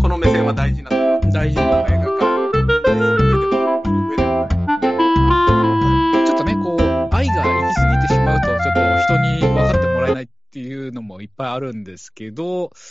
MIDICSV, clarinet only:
0, 0, Header, 1, 2, 480
1, 0, Start_track
1, 0, Key_signature, -1, "major"
1, 0, Tempo, 327332
1, 848, Time_signature, 4, 2, 24, 8
1, 14880, End_track
2, 0, Start_track
2, 0, Title_t, "Clarinet"
2, 0, Program_c, 0, 71
2, 3014, Note_on_c, 0, 67, 88
2, 3233, Note_off_c, 0, 67, 0
2, 3249, Note_on_c, 0, 65, 96
2, 3475, Note_on_c, 0, 67, 86
2, 3497, Note_off_c, 0, 65, 0
2, 3702, Note_off_c, 0, 67, 0
2, 3711, Note_on_c, 0, 69, 99
2, 3822, Note_off_c, 0, 69, 0
2, 3940, Note_on_c, 0, 70, 102
2, 4054, Note_off_c, 0, 70, 0
2, 4167, Note_on_c, 0, 72, 109
2, 4283, Note_off_c, 0, 72, 0
2, 4396, Note_on_c, 0, 70, 101
2, 4642, Note_on_c, 0, 69, 108
2, 4664, Note_off_c, 0, 70, 0
2, 4888, Note_on_c, 0, 67, 100
2, 4910, Note_off_c, 0, 69, 0
2, 5373, Note_off_c, 0, 67, 0
2, 5382, Note_on_c, 0, 64, 77
2, 5495, Note_off_c, 0, 64, 0
2, 5626, Note_on_c, 0, 64, 74
2, 6304, Note_off_c, 0, 64, 0
2, 6858, Note_on_c, 0, 62, 94
2, 6963, Note_off_c, 0, 62, 0
2, 7079, Note_on_c, 0, 60, 93
2, 7188, Note_off_c, 0, 60, 0
2, 7313, Note_on_c, 0, 64, 106
2, 7764, Note_off_c, 0, 64, 0
2, 7773, Note_on_c, 0, 65, 123
2, 8234, Note_off_c, 0, 65, 0
2, 8262, Note_on_c, 0, 64, 115
2, 10134, Note_off_c, 0, 64, 0
2, 10675, Note_on_c, 0, 81, 83
2, 10904, Note_on_c, 0, 84, 92
2, 10926, Note_off_c, 0, 81, 0
2, 11147, Note_off_c, 0, 84, 0
2, 11173, Note_on_c, 0, 81, 85
2, 11382, Note_on_c, 0, 77, 87
2, 11404, Note_off_c, 0, 81, 0
2, 11625, Note_on_c, 0, 79, 85
2, 11647, Note_off_c, 0, 77, 0
2, 11876, Note_on_c, 0, 81, 90
2, 11898, Note_off_c, 0, 79, 0
2, 12109, Note_off_c, 0, 81, 0
2, 12117, Note_on_c, 0, 79, 88
2, 12364, Note_on_c, 0, 74, 89
2, 12386, Note_off_c, 0, 79, 0
2, 12592, Note_off_c, 0, 74, 0
2, 12600, Note_on_c, 0, 77, 82
2, 12819, Note_off_c, 0, 77, 0
2, 12828, Note_on_c, 0, 77, 99
2, 13768, Note_off_c, 0, 77, 0
2, 14019, Note_on_c, 0, 75, 91
2, 14265, Note_off_c, 0, 75, 0
2, 14272, Note_on_c, 0, 72, 89
2, 14745, Note_off_c, 0, 72, 0
2, 14765, Note_on_c, 0, 68, 89
2, 14880, Note_off_c, 0, 68, 0
2, 14880, End_track
0, 0, End_of_file